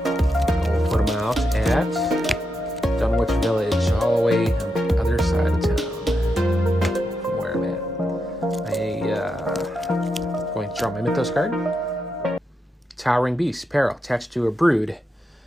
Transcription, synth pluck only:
0.05 D#5
0.35 F5
0.48 F5
0.94 D#5
1.36 F5
1.96 F5
2.25 D#5
2.83 C#5
3.13 F5
3.29 D#5
3.72 C#5
4.01 C#5
4.75 A#4
5.05 A#4
5.19 A#4
5.63 G#4
6.07 A#4
6.66 A#4
6.95 C5
7.24 C5
7.54 C#5
7.83 F5
7.99 D#5
8.43 F5
8.72 C#5
9.46 D#5
9.76 F5
9.89 F5
10.34 D#5
10.77 F5
11.36 F5
11.65 D#5
12.24 C#5

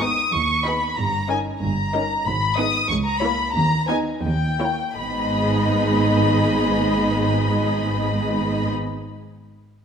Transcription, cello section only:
Already playing: G#2
0.34 D#2
0.98 G2
1.63 G2
2.26 G#2
2.90 C#2
3.56 D#2
4.24 D#2
4.98 G#2

